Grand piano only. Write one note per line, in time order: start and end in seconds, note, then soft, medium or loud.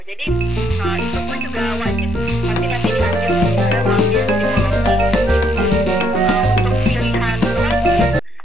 0.28 0.51 F3 medium
0.28 0.51 F4 medium
0.56 0.79 A3 medium
0.56 0.80 A4 medium
0.84 0.96 F3 medium
0.84 0.96 F4 medium
0.99 1.10 A#3 medium
0.99 1.10 A#4 medium
1.13 1.25 F4 medium
1.13 1.25 F5 medium
1.28 1.51 C4 medium
1.28 1.51 C5 medium
1.56 1.80 A#3 medium
1.56 1.80 A#4 medium
1.85 2.08 G3 medium
1.85 2.09 G4 medium
2.15 2.38 A#3 medium
2.15 2.38 A#4 medium
2.43 2.54 F3 medium
2.43 2.54 F4 medium
2.57 2.80 F3 medium
2.57 2.81 F4 medium
2.57 2.81 F5 medium
2.85 2.97 A3 medium
2.85 2.97 A4 medium
2.85 2.97 A#4 medium
3.00 3.23 A3 medium
3.00 3.24 A4 medium
3.00 3.24 A#4 medium
3.29 3.52 F3 medium
3.29 3.52 F4 medium
3.29 3.52 F5 medium
3.57 3.69 G3 medium
3.57 3.69 G4 medium
3.57 3.69 G5 medium
3.71 3.82 C4 medium
3.71 3.83 C5 medium
3.71 3.83 D#5 medium
3.85 4.08 G3 medium
3.85 4.09 G4 medium
3.85 4.09 G5 medium
4.14 4.26 C4 medium
4.14 4.26 C5 medium
4.14 4.26 D#5 medium
4.28 4.40 G#3 medium
4.28 4.40 G#4 medium
4.28 4.40 G#5 medium
4.43 4.66 C4 medium
4.43 4.66 C5 medium
4.43 4.67 D#5 medium
4.73 4.84 A#3 medium
4.73 4.84 A#4 medium
4.73 4.84 D5 medium
4.86 5.09 G3 medium
4.86 5.10 G4 medium
4.86 5.10 G5 medium
5.15 5.26 A#3 medium
5.15 5.27 A#4 medium
5.15 5.27 D5 medium
5.28 5.52 A#3 medium
5.28 5.52 A#4 medium
5.28 5.52 D5 medium
5.57 5.81 G3 medium
5.57 5.81 G4 medium
5.57 5.81 G5 medium
5.87 5.98 F#3 medium
5.87 5.98 F#4 medium
5.87 5.99 F#5 medium
6.01 6.12 A#3 medium
6.01 6.12 A#4 medium
6.01 6.13 C#5 medium
6.14 6.38 F#3 medium
6.14 6.38 F#4 medium
6.14 6.38 F#5 medium
6.42 6.54 C4 medium
6.42 6.55 C5 medium
6.42 6.55 D#5 medium
6.56 6.68 F#3 medium
6.56 6.69 F#4 medium
6.56 6.69 F#5 medium
6.71 6.94 C4 medium
6.71 6.94 C5 medium
6.71 6.94 D#5 medium
6.99 7.12 A#3 medium
6.99 7.11 A#4 medium
6.99 7.12 D5 medium
7.14 7.37 F3 medium
7.14 7.37 F4 medium
7.14 7.37 F5 medium
7.42 7.54 A#3 medium
7.42 7.55 A#4 medium
7.42 7.54 D5 medium
7.57 7.81 A#3 medium
7.57 7.81 A#4 medium
7.57 7.81 D5 medium
7.85 8.09 F3 medium
7.85 8.09 F4 medium
7.85 8.09 F5 medium
8.13 8.19 D#3 medium
8.13 8.19 D#4 medium
8.13 8.19 D#5 medium